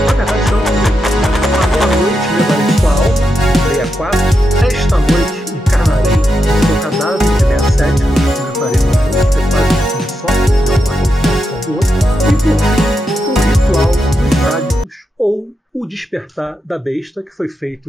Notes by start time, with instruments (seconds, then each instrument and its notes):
Already playing: detuned saw bass G#1, grand piano G#3 D#4 F#4 B4 A#5, supersaw synth G#3 G#4 B4 F#5 A#5, ambient pad G#3 B3 F#4, riser
0.09 kick, clap, closed hi-hat
0.28 clap, closed hi-hat
0.45 detuned saw bass G#1, grand piano G#3 D#4 F#4 B4 A#5, digital synth lead D#5, kick, clap, closed hi-hat
0.66 digital synth lead C#5, clap, closed hi-hat
0.85 kick, clap, closed hi-hat
1.05 clap, closed hi-hat
1.08 closed hi-hat
1.11 closed hi-hat
1.22 detuned saw bass C#2, grand piano G#3 D#4 F#4 A#5, digital synth lead D#5, kick, clap, closed hi-hat
1.26 grand piano B4
1.34 clap
1.43 digital synth lead C#5, clap, closed hi-hat
1.53 clap
1.60 detuned saw bass C#2, grand piano G#3 D#4 F#4 A#5, supersaw synth G#3 G#4 B4 F#5 A#5, digital synth lead D#5, kick, clap, closed hi-hat
1.64 grand piano B4
1.72 clap
1.82 digital synth lead C#5, clap, closed hi-hat
1.92 clap
2.01 supersaw synth G#3 G#4 B4 F#5 A#5
2.20 supersaw synth G#3 G#4 B4 F#5 A#5
2.39 supersaw synth G#3 G#4 B4 F#5 A#5, snare
2.49 snare
2.59 supersaw synth G#3 G#4 B4 F#5 A#5
2.69 snare
2.78 detuned saw bass F#1, ambient pad F#3 A#4 F5, supersaw synth F#4 C#5 F5 G#5, digital synth lead D#5, kick, closed hi-hat, crash, impact
2.97 digital synth lead C#5, closed hi-hat
3.07 kick
3.16 closed hi-hat
3.35 closed hi-hat
3.55 detuned saw bass F#1, supersaw synth F#4 C#5 F5 G#5 A#5, digital synth lead C#5, snare, closed hi-hat
3.65 digital synth lead A#4
3.74 closed hi-hat
3.84 snare
3.93 closed hi-hat
4.12 detuned saw bass F#1, supersaw synth F#4 C#5 F5 G#5 A#5, closed hi-hat
4.16 closed hi-hat
4.19 closed hi-hat
4.32 detuned saw bass F#1, supersaw synth F#4 C#5 G#5 A#5, digital synth lead G#4, kick, closed hi-hat
4.51 digital synth lead G#4, closed hi-hat
4.61 kick
4.70 closed hi-hat
4.89 kick, closed hi-hat
5.09 detuned saw bass F#1, supersaw synth F#4 C#5 F5 G#5 A#5, digital synth lead G#4, snare, closed hi-hat
5.19 digital synth lead G#4
5.28 closed hi-hat
5.47 closed hi-hat
5.66 detuned saw bass F#1, supersaw synth F#4 C#5 F5 G#5 A#5, kick, closed hi-hat
5.70 closed hi-hat
5.73 closed hi-hat
5.85 detuned saw bass G#1, ambient pad G#3 F#4 B4, supersaw synth G#3 G#4 B4 F#5 A#5, digital synth lead D#5, kick, closed hi-hat
6.05 digital synth lead C#5, closed hi-hat
6.15 kick
6.24 closed hi-hat
6.43 closed hi-hat
6.62 detuned saw bass G#1, supersaw synth G#3 G#4 B4 F#5 A#5, digital synth lead C#5, snare, closed hi-hat
6.82 closed hi-hat
6.92 digital synth lead G#4, snare
7.01 digital synth lead G#4, closed hi-hat
7.20 detuned saw bass G#1, supersaw synth G#3 G#4 B4 F#5 A#5, closed hi-hat
7.24 closed hi-hat
7.27 closed hi-hat
7.39 detuned saw bass C#2, ambient pad C#3 B3, supersaw synth C#4, digital synth lead C#5, kick, closed hi-hat
7.59 digital synth lead G#4, closed hi-hat
7.69 kick
7.78 closed hi-hat
7.97 kick, closed hi-hat
8.16 detuned saw bass C#2, supersaw synth C#4 G#4 B4 D#5 F#5, snare, closed hi-hat
8.26 digital synth lead C#5
8.36 digital synth lead C#5, closed hi-hat
8.55 digital synth lead A#4, closed hi-hat
8.74 detuned saw bass C#2, supersaw synth C#4 G#4 B4 D#5 F#5, kick, closed hi-hat
8.78 closed hi-hat
8.81 closed hi-hat
8.93 detuned saw bass F#1, ambient pad F#3 A#4 F5, supersaw synth F#4 C#5 F5 G#5 A#5, digital synth lead D#5, kick, closed hi-hat
9.13 digital synth lead C#5, closed hi-hat
9.23 kick
9.32 closed hi-hat
9.51 closed hi-hat
9.70 detuned saw bass F#1, supersaw synth F#4 C#5 G#5 A#5, digital synth lead C#5, snare, closed hi-hat
9.80 digital synth lead A#4
9.89 closed hi-hat
10.00 snare
10.09 closed hi-hat
10.28 detuned saw bass F#1, supersaw synth F#4 C#5 F5 G#5 A#5, closed hi-hat
10.31 closed hi-hat
10.34 closed hi-hat
10.47 detuned saw bass F#1, supersaw synth F#4 C#5 F5 G#5 A#5, digital synth lead G#4, kick, closed hi-hat
10.66 digital synth lead G#4, closed hi-hat
10.76 kick
10.86 closed hi-hat
11.05 kick, closed hi-hat
11.24 detuned saw bass F#1, supersaw synth F#4 C#5 F5 G#5 A#5, digital synth lead G#4, snare, closed hi-hat
11.34 digital synth lead G#4
11.43 closed hi-hat
11.62 closed hi-hat
11.82 detuned saw bass F#2, supersaw synth F#4 C#5 F5 G#5 A#5, kick, closed hi-hat
11.85 closed hi-hat
11.88 closed hi-hat
12.01 detuned saw bass G#1, ambient pad G#3 F#4 B4, supersaw synth G#3 G#4 B4 F#5 A#5, digital synth lead D#5, kick, closed hi-hat
12.20 digital synth lead C#5, closed hi-hat
12.30 kick
12.39 closed hi-hat
12.59 closed hi-hat
12.78 detuned saw bass G#1, supersaw synth G#3 G#4 B4 F#5 A#5, digital synth lead C#5, snare, closed hi-hat
12.97 closed hi-hat
13.07 digital synth lead G#4, snare
13.16 digital synth lead G#4, closed hi-hat
13.36 detuned saw bass G#1, supersaw synth G#3 G#4 B4 F#5 A#5, closed hi-hat
13.39 closed hi-hat
13.42 closed hi-hat
13.55 detuned saw bass C#2, ambient pad C#3 B3, supersaw synth C#4 G#4 D#5, digital synth lead C#5, kick, closed hi-hat
13.74 digital synth lead G#4, closed hi-hat
13.84 kick
13.93 closed hi-hat
14.12 kick, closed hi-hat
14.32 detuned saw bass C#2, supersaw synth C#4 G#4 B4 D#5 F#5, snare, closed hi-hat
14.42 digital synth lead C#5
14.51 digital synth lead C#5, closed hi-hat
14.70 digital synth lead A#4, kick, closed hi-hat